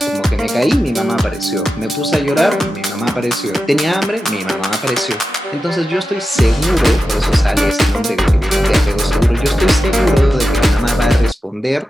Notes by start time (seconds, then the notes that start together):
Already playing: G3 D4 D5 G5, riser
0.01 D4, open hi-hat, shaker
0.15 closed hi-hat, shaker
0.24 kick, clap, closed hi-hat, shaker
0.39 A#3, cross-stick, closed hi-hat, shaker
0.48 A#3, open hi-hat, shaker
0.62 cross-stick, closed hi-hat, shaker
0.72 kick, clap, closed hi-hat, shaker
0.86 closed hi-hat, shaker
0.95 G3, open hi-hat, shaker
1.10 closed hi-hat, shaker
1.19 kick, clap, closed hi-hat, shaker
1.33 closed hi-hat, shaker
1.43 open hi-hat, shaker
1.57 closed hi-hat, shaker
1.66 kick, clap, closed hi-hat, shaker
1.81 shaker
1.90 open hi-hat, shaker
2.04 closed hi-hat, shaker
2.13 kick, clap, closed hi-hat, shaker
2.28 cross-stick, closed hi-hat, shaker
2.37 A#3, open hi-hat, shaker
2.51 G3, cross-stick, closed hi-hat, shaker
2.61 G3 F5, kick, clap, closed hi-hat, shaker
2.75 closed hi-hat
2.84 clap, open hi-hat, shaker
2.99 closed hi-hat, shaker
3.08 kick, clap, closed hi-hat, shaker
3.22 closed hi-hat, shaker
3.32 clap, open hi-hat, shaker
3.46 closed hi-hat, shaker
3.55 G3, kick, clap, closed hi-hat, shaker
3.70 shaker
3.79 clap, open hi-hat, shaker
3.93 closed hi-hat, shaker
4.02 kick, clap, closed hi-hat, shaker
4.17 closed hi-hat, shaker
4.26 clap, open hi-hat, shaker
4.40 closed hi-hat, shaker
4.50 G3, kick, clap, closed hi-hat, shaker
4.64 clap, closed hi-hat, shaker
4.73 clap, open hi-hat, shaker
4.88 clap, closed hi-hat, shaker
4.97 G3, kick, clap, closed hi-hat, shaker
5.11 clap, closed hi-hat, shaker
5.21 clap, open hi-hat, shaker
5.35 clap, closed hi-hat, shaker
5.44 G3
5.68 G3
5.91 G3
6.15 G3
6.39 G1 D4 G4 D5, kick, closed hi-hat, crash, shaker
6.53 snare
6.62 closed hi-hat, open hi-hat, shaker
6.77 G#1, snare, closed hi-hat, shaker
6.85 F1, kick, snare, closed hi-hat, shaker
7.01 shaker
7.10 snare, closed hi-hat, open hi-hat, shaker
7.24 snare, closed hi-hat, shaker
7.33 G1, kick, snare, closed hi-hat, shaker
7.48 shaker
7.57 D4, closed hi-hat, open hi-hat, shaker
7.71 closed hi-hat, shaker
7.80 kick, snare, closed hi-hat, shaker
7.95 A#3, cross-stick, shaker
8.04 A#3, closed hi-hat, open hi-hat, shaker
8.18 G1, cross-stick, closed hi-hat, shaker
8.28 kick, closed hi-hat, shaker
8.42 snare, shaker
8.51 G1 G3, closed hi-hat, open hi-hat, shaker
8.66 closed hi-hat, shaker
8.74 F1, kick, snare, closed hi-hat, shaker
8.90 shaker
8.99 closed hi-hat, open hi-hat, shaker
9.13 closed hi-hat, shaker
9.22 G#1, kick, closed hi-hat, shaker
9.37 shaker
9.46 snare, closed hi-hat, open hi-hat, shaker
9.60 G1, snare, closed hi-hat, shaker
9.69 kick, snare, closed hi-hat, shaker
9.84 cross-stick, shaker
9.93 G#1 A#3, closed hi-hat, open hi-hat, shaker
10.07 G3, cross-stick, closed hi-hat, shaker
10.17 G1 G3, kick, closed hi-hat, shaker
10.31 snare
10.40 closed hi-hat, open hi-hat, shaker
10.54 G#1, snare, closed hi-hat, shaker
10.63 F1, kick, snare, closed hi-hat, shaker
10.79 shaker
10.88 snare, closed hi-hat, open hi-hat, shaker
11.02 snare, closed hi-hat, shaker
11.11 G1, kick, snare, closed hi-hat, shaker
11.26 shaker